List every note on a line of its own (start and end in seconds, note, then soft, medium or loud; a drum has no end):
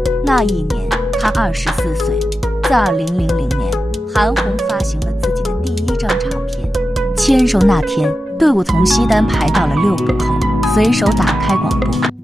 0.06 0.68 E1 loud
0.06 0.22 B4 medium
0.06 closed hi-hat medium
0.27 0.68 G#4 medium
0.27 closed hi-hat medium
0.38 closed hi-hat medium
0.49 closed hi-hat medium
0.70 1.32 E1 loud
0.70 0.87 A#4 medium
0.70 closed hi-hat medium
0.92 1.09 B4 medium
0.92 clap loud
0.92 closed hi-hat medium
1.13 1.74 C#5 medium
1.13 closed hi-hat medium
1.21 clap medium
1.21 closed hi-hat medium
1.28 closed hi-hat soft
1.35 1.76 E1 loud
1.35 closed hi-hat medium
1.57 closed hi-hat soft
1.57 open hi-hat medium
1.67 clap loud
1.67 closed hi-hat medium
1.78 2.40 G#1 loud
1.78 1.95 B4 loud
1.78 closed hi-hat medium
2.00 2.40 G#4 medium
2.00 closed hi-hat medium
2.21 closed hi-hat medium
2.32 closed hi-hat medium
2.43 2.84 G#1 loud
2.43 2.60 A#4 medium
2.43 closed hi-hat medium
2.64 2.81 B4 medium
2.64 clap loud
2.64 closed hi-hat medium
2.86 3.27 C#5 medium
2.86 closed hi-hat medium
3.07 closed hi-hat medium
3.19 3.29 G#1 loud
3.29 3.50 G#1 loud
3.29 3.46 B4 medium
3.29 closed hi-hat medium
3.51 3.85 G#1 loud
3.51 3.68 B4 medium
3.51 closed hi-hat medium
3.72 4.13 G#4 medium
3.72 closed hi-hat medium
3.83 3.93 A#1 loud
3.94 closed hi-hat medium
4.16 4.57 G#1 loud
4.16 4.32 A#4 medium
4.16 closed hi-hat medium
4.37 4.54 B4 medium
4.37 clap loud
4.37 closed hi-hat medium
4.59 5.20 C#5 medium
4.59 closed hi-hat medium
4.70 closed hi-hat medium
4.80 5.01 G#1 loud
4.80 closed hi-hat medium
5.02 5.23 G#1 loud
5.02 closed hi-hat medium
5.23 5.57 E1 loud
5.23 5.40 B4 loud
5.23 closed hi-hat medium
5.45 5.86 G#4 medium
5.45 closed hi-hat medium
5.56 5.87 E2 loud
5.67 closed hi-hat medium
5.77 closed hi-hat medium
5.88 6.61 E1 loud
5.88 6.05 A#4 medium
5.88 closed hi-hat medium
6.10 6.27 B4 loud
6.10 clap loud
6.10 closed hi-hat medium
6.31 6.72 C#5 medium
6.31 closed hi-hat medium
6.53 closed hi-hat medium
6.64 6.74 E1 loud
6.75 6.95 E1 loud
6.75 6.92 B4 medium
6.75 closed hi-hat medium
6.96 7.58 E1 loud
6.96 7.13 B4 medium
6.96 closed hi-hat medium
7.18 7.58 G#4 medium
7.18 closed hi-hat medium
7.29 closed hi-hat medium
7.39 closed hi-hat medium
7.61 7.82 E1 loud
7.61 7.78 A#4 medium
7.61 closed hi-hat medium
7.83 7.99 B4 medium
8.04 8.65 C#5 medium
8.69 9.31 G#1 loud
8.69 9.76 G#2 medium
8.69 12.10 G#3 medium
8.69 12.10 B3 medium
8.69 12.10 D#4 medium
8.69 12.10 B4 medium
8.69 8.86 B5 loud
8.69 closed hi-hat medium
8.90 9.97 B2 medium
8.90 9.31 G#5 medium
8.90 9.11 C#6 medium
8.90 closed hi-hat medium
9.12 10.19 D#3 medium
9.12 closed hi-hat medium
9.34 9.75 G#1 loud
9.34 10.42 G#3 medium
9.34 9.50 A#5 medium
9.34 closed hi-hat medium
9.41 closed hi-hat medium
9.48 closed hi-hat medium
9.55 10.63 B3 medium
9.55 9.72 B5 medium
9.55 clap loud
9.55 closed hi-hat medium
9.77 10.41 G#2 medium
9.77 10.17 C#6 medium
9.98 10.62 B2 medium
9.98 closed hi-hat medium
10.09 10.19 G#1 loud
10.09 cross-stick loud
10.20 10.41 G#1 loud
10.20 10.83 D#3 medium
10.20 10.37 B5 medium
10.20 closed hi-hat medium
10.42 10.75 G#1 loud
10.42 11.48 G#2 loud
10.42 10.58 B5 medium
10.42 closed hi-hat medium
10.63 11.70 B2 medium
10.63 11.04 G#5 medium
10.63 10.84 D#6 medium
10.63 closed hi-hat medium
10.74 10.84 A#1 loud
10.85 11.91 D#3 medium
10.85 closed hi-hat medium
11.06 11.48 G#1 loud
11.06 12.10 G#3 loud
11.06 11.23 A#5 medium
11.06 closed hi-hat medium
11.12 closed hi-hat medium
11.17 closed hi-hat medium
11.22 closed hi-hat soft
11.28 12.10 B3 medium
11.28 11.45 B5 medium
11.28 clap loud
11.28 closed hi-hat medium
11.49 12.10 G#2 medium
11.49 12.10 C#6 medium
11.49 closed hi-hat medium
11.71 11.92 G#1 loud
11.71 12.10 B2 loud
11.71 closed hi-hat medium
11.82 cross-stick medium
11.93 12.10 D#3 medium
11.93 open hi-hat medium
12.03 clap loud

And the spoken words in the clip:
那一年。他二十四岁，在二零零零年，韩红发行了自己的第一张唱片。签售那天，队伍从西单排到了六步口，随手打开广播，